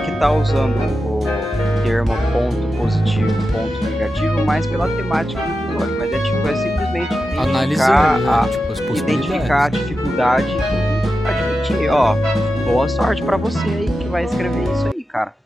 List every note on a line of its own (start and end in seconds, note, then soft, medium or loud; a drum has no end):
0.00 0.11 C#2 medium
0.00 0.12 D#3 medium
0.00 0.13 A#3 medium
0.00 0.21 A#3 medium
0.00 0.13 C#4 medium
0.00 0.21 D#4 medium
0.00 0.13 F#4 medium
0.00 0.21 F#4 medium
0.00 0.21 C#5 medium
0.11 0.22 G1 medium
0.22 0.85 G#1 medium
0.22 0.45 G#2 soft
0.22 0.46 F#3 medium
0.22 0.46 C4 medium
0.22 0.46 F4 medium
0.22 open hi-hat medium
0.27 0.45 A#3 medium
0.27 0.46 D#4 medium
0.27 0.46 F#4 medium
0.27 0.46 C5 medium
0.47 0.76 F#3 medium
0.47 0.76 C4 medium
0.47 0.76 D#4 medium
0.47 0.76 A#4 loud
0.56 0.78 G#2 medium
0.56 0.78 F#3 medium
0.56 0.79 C4 medium
0.56 0.79 F4 medium
0.56 cross-stick medium
0.56 closed hi-hat medium
0.75 1.18 F3 medium
0.75 1.18 C4 medium
0.75 0.83 C4 medium
0.75 1.18 C#4 medium
0.75 1.19 D#4 medium
0.75 0.84 F#4 medium
0.75 1.19 G#4 medium
0.75 0.83 A#4 medium
0.75 0.84 D#5 medium
0.75 open hi-hat soft
0.88 1.38 C#2 medium
0.88 1.11 C#3 soft
0.88 1.11 F3 soft
0.88 1.11 C4 soft
0.88 1.12 D#4 medium
0.88 open hi-hat medium
1.21 1.43 C#3 medium
1.21 1.43 F3 medium
1.21 1.44 C4 medium
1.21 1.44 D#4 medium
1.21 1.53 D#4 medium
1.21 closed hi-hat medium
1.25 1.53 G#3 loud
1.25 1.54 F4 medium
1.25 1.54 C5 loud
1.40 muted upright bass stroke soft
1.40 open hi-hat soft
1.52 2.02 G#1 medium
1.52 1.76 C#3 soft
1.52 1.76 F3 soft
1.52 1.76 C4 medium
1.52 1.77 D#4 medium
1.52 open hi-hat medium
1.57 1.88 G#3 medium
1.57 1.88 D#4 medium
1.57 1.88 F4 medium
1.57 1.88 A#4 loud
1.64 snare soft
1.75 snare soft
1.86 2.08 C#3 medium
1.86 2.08 F3 medium
1.86 2.08 C4 medium
1.86 2.09 D#4 medium
1.86 cross-stick medium
1.86 closed hi-hat medium
2.06 2.17 C#2 medium
2.06 2.50 E3 medium
2.06 2.49 A#3 medium
2.06 2.50 D#4 medium
2.06 2.50 G#4 medium
2.06 kick medium
2.06 crash medium
2.17 2.80 C2 medium
2.17 2.41 C3 soft
2.17 2.41 G#3 soft
2.17 2.42 A#3 soft
2.21 2.42 E4 medium
2.51 2.73 C3 medium
2.51 2.70 E3 medium
2.51 2.74 G#3 medium
2.51 2.70 A#3 medium
2.51 2.74 A#3 medium
2.51 2.70 C4 medium
2.51 2.70 D#4 medium
2.51 2.74 E4 medium
2.51 2.71 G#4 medium
2.51 closed hi-hat medium
2.72 3.14 D#3 medium
2.72 3.14 A3 medium
2.72 3.14 C4 medium
2.72 3.14 F#4 medium
2.72 open hi-hat soft
2.82 3.45 G#1 medium
2.82 3.06 G#2 soft
2.82 3.07 F#3 soft
2.82 mid tom soft
2.86 3.07 A3 soft
2.86 3.07 C4 medium
2.94 mid tom medium
3.05 snare medium
3.16 3.39 G#2 medium
3.16 3.35 F#3 medium
3.16 3.39 F#3 medium
3.16 3.35 A3 medium
3.16 3.39 A3 medium
3.16 3.35 C4 medium
3.16 3.40 C4 medium
3.16 3.36 D#4 medium
3.16 3.36 A4 medium
3.16 3.49 A4 medium
3.16 floor tom medium
3.27 snare medium
3.39 snare medium
3.49 4.11 C#2 medium
3.49 3.72 C#3 soft
3.49 3.72 E3 soft
3.49 3.72 B3 soft
3.49 3.72 D#4 soft
3.49 3.83 B4 medium
3.49 kick medium
3.49 crash medium
3.81 4.04 C#3 medium
3.81 4.04 E3 medium
3.81 4.05 B3 medium
3.81 4.05 D#4 medium
3.81 4.16 C#5 medium
3.81 snare medium
3.81 closed hi-hat medium
4.03 open hi-hat soft
4.14 4.76 G#1 medium
4.14 4.37 C#3 soft
4.14 4.38 E3 soft
4.14 4.38 B3 soft
4.14 4.36 D#5 medium
4.14 open hi-hat soft
4.18 4.38 D#4 soft
4.35 4.46 E3 medium
4.35 4.46 B3 medium
4.35 4.47 C#4 medium
4.35 4.47 D#4 medium
4.35 4.47 G#4 medium
4.35 4.42 C#5 medium
4.48 4.70 C#3 medium
4.48 4.71 E3 medium
4.48 4.71 B3 medium
4.48 4.71 D#4 medium
4.48 4.79 B4 medium
4.48 snare medium
4.48 closed hi-hat soft
4.69 5.11 F3 medium
4.69 5.11 A#3 medium
4.69 5.11 C4 medium
4.69 5.12 C#4 soft
4.69 5.12 G#4 medium
4.79 5.29 A#1 medium
4.79 5.03 A#2 soft
4.79 5.03 G#3 soft
4.79 5.03 C#4 soft
4.79 5.12 A#4 medium
4.79 open hi-hat soft
4.84 5.04 F4 soft
5.13 5.36 A#2 medium
5.13 5.32 F3 medium
5.13 5.36 G#3 medium
5.13 5.32 A#3 medium
5.13 5.32 C4 medium
5.13 5.32 C#4 soft
5.13 5.36 C#4 medium
5.13 5.36 F4 medium
5.13 5.33 G#4 medium
5.13 snare medium
5.13 closed hi-hat medium
5.33 5.45 D2 medium
5.33 5.42 D#4 medium
5.33 5.42 G4 medium
5.33 5.66 G4 loud
5.33 5.42 C#5 medium
5.33 5.42 E5 medium
5.33 open hi-hat soft
5.45 5.95 D#2 medium
5.45 5.68 D#3 soft
5.45 5.69 G3 soft
5.45 5.69 C#4 soft
5.45 5.69 E4 medium
5.45 open hi-hat soft
5.67 5.78 E3 medium
5.67 5.78 A#3 medium
5.67 5.78 C#4 medium
5.67 5.78 D#4 medium
5.67 5.78 G4 medium
5.67 5.80 G#4 medium
5.79 6.01 D#3 medium
5.79 6.01 G3 medium
5.79 6.02 C#4 medium
5.79 6.02 E4 medium
5.79 6.12 A#4 medium
5.79 snare medium
5.79 closed hi-hat medium
5.99 muted upright bass stroke soft
5.99 open hi-hat soft
6.12 6.42 G#1 medium
6.12 6.34 G#2 soft
6.12 6.34 F#3 soft
6.12 6.35 B3 soft
6.12 6.35 D#4 soft
6.12 6.43 C#5 loud
6.12 open hi-hat soft
6.32 6.74 F#3 medium
6.32 6.75 G#3 medium
6.32 6.75 B3 medium
6.32 6.75 D#4 medium
6.32 6.75 G#4 medium
6.44 6.74 A1 medium
6.44 6.67 G#2 medium
6.44 6.67 F#3 medium
6.44 6.67 B3 medium
6.44 6.67 D#4 medium
6.44 6.77 D#5 loud
6.44 snare medium
6.44 closed hi-hat medium
6.65 open hi-hat soft
6.76 7.17 D#2 medium
6.76 6.99 G#2 soft
6.76 7.00 F#3 soft
6.76 7.00 B3 soft
6.76 7.08 F#5 loud
6.76 open hi-hat soft
6.80 7.00 D#4 medium
6.97 7.06 D#4 medium
6.97 7.06 G#4 medium
6.97 7.06 B4 medium
6.97 7.06 F#5 medium
7.11 7.32 G#2 medium
7.11 7.32 F#3 medium
7.11 7.33 B3 medium
7.11 7.33 D#4 medium
7.11 7.43 D#5 loud
7.11 snare medium
7.11 closed hi-hat medium
7.20 7.30 F#2 medium
7.31 7.41 E2 medium
7.31 open hi-hat soft
7.42 8.05 F#2 medium
7.42 7.61 F#3 soft
7.42 7.65 F#3 soft
7.42 7.61 A3 soft
7.42 7.61 C#4 soft
7.42 7.65 C#4 soft
7.42 7.61 E4 soft
7.42 7.65 E4 soft
7.42 7.62 G#4 medium
7.42 7.66 A4 medium
7.42 7.74 C#5 medium
7.42 open hi-hat soft
7.75 7.97 F#3 medium
7.75 7.98 C#4 medium
7.75 7.98 E4 medium
7.75 7.98 A4 medium
7.75 snare medium
7.75 closed hi-hat medium
7.96 8.07 F#3 medium
7.96 8.07 A3 medium
7.96 8.07 C#4 medium
7.96 8.04 D#4 medium
7.96 8.07 D#4 medium
7.96 8.08 G#4 medium
7.96 8.04 A4 medium
7.96 8.39 A4 loud
7.96 8.04 C#5 medium
7.96 8.04 G#5 medium
7.96 kick medium
7.96 crash medium
8.07 8.48 B1 medium
8.07 8.30 B2 soft
8.07 8.31 A3 soft
8.07 8.31 D#4 soft
8.07 8.31 G#4 soft
8.20 snare soft
8.31 snare soft
8.41 8.63 B2 medium
8.41 8.63 A3 medium
8.41 8.64 D#4 medium
8.41 8.64 G#4 medium
8.41 8.72 C#5 medium
8.41 snare medium
8.41 closed hi-hat medium
8.51 8.61 C#2 medium
8.63 8.73 D#2 medium
8.74 9.15 E2 medium
8.74 8.96 E3 soft
8.74 8.96 G#3 soft
8.74 8.97 C#4 medium
8.74 8.97 F#4 soft
8.74 8.94 B4 medium
8.74 open hi-hat soft
8.95 9.37 F#3 medium
8.95 9.37 B3 medium
8.95 9.37 C#4 medium
8.95 9.37 E4 medium
8.95 9.38 G#4 medium
8.95 9.08 C#5 medium
9.07 9.29 E3 medium
9.07 9.29 G#3 medium
9.07 9.30 C#4 medium
9.07 9.30 F#4 medium
9.07 9.27 D#5 medium
9.07 snare medium
9.07 closed hi-hat medium
9.17 9.27 F#2 medium
9.28 9.38 D#2 medium
9.28 9.36 E4 medium
9.28 9.36 G#4 medium
9.28 9.36 C#5 medium
9.28 9.36 F#5 medium
9.39 9.89 B1 medium
9.39 9.62 E3 medium
9.39 9.62 G#3 medium
9.39 9.62 C#4 medium
9.39 9.63 F#4 medium
9.39 open hi-hat soft
9.72 9.94 E3 medium
9.72 9.95 G#3 medium
9.72 9.95 C#4 medium
9.72 9.95 F#4 medium
9.72 9.82 B4 medium
9.72 snare medium
9.72 closed hi-hat medium
9.92 10.03 C#2 medium
9.92 10.05 A4 medium
10.04 10.35 D#2 medium
10.04 10.27 D#3 soft
10.04 10.55 F#3 medium
10.04 10.28 F#3 soft
10.04 10.55 A#3 medium
10.04 10.55 C#4 medium
10.04 10.28 C#4 soft
10.04 10.55 D#4 medium
10.04 10.28 F4 soft
10.04 10.56 F4 medium
10.04 10.26 A#4 loud
10.04 open hi-hat soft
10.28 10.39 C5 medium
10.38 10.68 A#1 medium
10.38 10.60 D#3 medium
10.38 10.60 F#3 medium
10.38 10.60 C#4 medium
10.38 10.61 F4 medium
10.38 10.58 C#5 loud
10.38 snare medium
10.38 closed hi-hat medium
10.58 10.67 F#4 medium
10.58 10.67 A4 medium
10.58 10.67 C5 medium
10.58 11.05 D#5 loud
10.58 10.67 G#5 medium
10.58 kick medium
10.58 crash medium
10.70 11.33 G#1 medium
10.70 10.90 F#3 medium
10.70 10.93 G#3 soft
10.70 10.90 A3 medium
10.70 10.93 C4 soft
10.70 10.90 C4 medium
10.70 10.90 D#4 medium
10.70 10.93 F#4 medium
10.70 10.94 A4 soft
10.70 10.91 A4 medium
11.03 11.26 G#3 medium
11.03 11.26 C4 medium
11.03 11.26 F#4 medium
11.03 11.26 A4 medium
11.03 11.36 A4 medium
11.03 snare medium
11.03 closed hi-hat medium
11.24 11.67 B4 medium
11.24 11.66 C#5 medium
11.24 11.67 D#5 medium
11.24 11.66 E5 loud
11.24 open hi-hat soft
11.35 11.86 C#2 medium
11.35 11.58 C#3 soft
11.35 11.59 E3 soft
11.35 11.59 B3 medium
11.35 11.59 D#4 soft
11.35 11.68 B4 loud
11.35 open hi-hat soft
11.69 11.91 C#3 medium
11.69 11.91 E3 medium
11.69 11.92 B3 medium
11.69 11.92 D#4 medium
11.69 11.92 C#5 loud
11.69 snare medium
11.69 closed hi-hat medium
11.89 12.00 D2 medium
11.89 12.01 E3 medium
11.89 12.01 B3 medium
11.89 12.01 C#4 medium
11.89 12.02 D#4 medium
11.89 12.02 G#4 medium
11.89 12.03 B4 medium
11.89 open hi-hat soft
12.01 12.64 G#1 medium
12.01 12.24 C#3 soft
12.01 12.25 E3 soft
12.01 12.25 B3 medium
12.01 12.25 D#4 soft
12.01 open hi-hat soft
12.05 13.64 C#5 medium
12.23 12.31 D#4 medium
12.23 12.31 B4 medium
12.23 12.31 C#5 medium
12.23 12.31 E5 loud
12.35 12.57 C#3 medium
12.35 12.57 E3 medium
12.35 12.57 B3 medium
12.35 12.58 D#4 medium
12.35 snare medium
12.35 closed hi-hat medium
12.55 12.98 E3 medium
12.55 12.98 B3 medium
12.55 12.98 C#4 medium
12.55 12.99 D#4 medium
12.55 12.99 F#4 medium
12.55 open hi-hat soft
12.66 13.17 C#2 medium
12.66 12.90 C#3 medium
12.66 12.90 E3 soft
12.66 12.91 B3 medium
12.66 12.91 D#4 medium
12.66 open hi-hat soft
13.00 13.23 C#3 medium
13.00 13.23 E3 medium
13.00 13.23 B3 medium
13.00 13.23 D#4 medium
13.00 snare medium
13.00 closed hi-hat medium
13.20 13.32 E3 medium
13.20 13.32 B3 medium
13.20 13.32 C#4 medium
13.20 13.32 D#4 medium
13.20 13.33 G#4 medium
13.20 muted upright bass stroke soft
13.20 open hi-hat soft
13.32 13.83 E2 medium
13.32 13.56 C#3 medium
13.32 13.56 E3 soft
13.32 13.57 B3 medium
13.36 13.57 D#4 medium
13.44 snare medium
13.55 13.63 D#4 medium
13.55 13.63 B4 medium
13.55 13.63 C#5 medium
13.55 13.63 E5 medium
13.55 mid tom medium
13.66 13.89 C#3 medium
13.66 13.89 E3 medium
13.66 13.89 B3 medium
13.66 13.90 D#4 medium
13.66 snare medium
13.87 13.99 E3 medium
13.87 13.99 B3 medium
13.87 14.00 C#4 medium
13.87 14.00 D#4 medium
13.87 14.00 B4 medium
13.87 muted upright bass stroke soft
13.87 kick medium
13.87 crash medium
13.99 14.31 C#2 medium
13.99 14.21 C#3 soft
13.99 14.92 C#3 medium
13.99 14.22 E3 soft
13.99 14.22 B3 soft
13.99 14.22 D#4 soft
13.99 14.92 E4 medium
13.99 14.92 B4 medium
13.99 14.92 D#5 medium
14.22 14.68 B3 medium
14.31 14.64 B1 medium
14.31 14.55 C#3 medium
14.31 14.55 E3 medium
14.31 14.55 B3 medium
14.31 14.55 D#4 medium
14.31 snare medium
14.31 hi-hat pedal medium
14.31 ride medium
14.53 14.64 E3 medium
14.53 14.64 B3 medium
14.53 14.64 C#4 medium
14.53 14.64 D#4 medium
14.53 14.65 G#4 medium
14.53 ride soft
14.64 14.92 G#1 medium
14.64 14.87 C#3 soft
14.64 14.88 E3 soft
14.64 14.88 B3 medium
14.64 14.92 C#4 medium
14.64 14.88 D#4 soft
14.64 ride medium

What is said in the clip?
Que tá usando o, termo ponto positivo, ponto negativo, mais pela temática do episódio. Mas é tipo, é simplesmente identificar, Analisando, a, é, tipo, as possibilidades. identificar a dificuldade e admitir, ó. Boa sorte pra você aí que vai escrever isso aí, cara.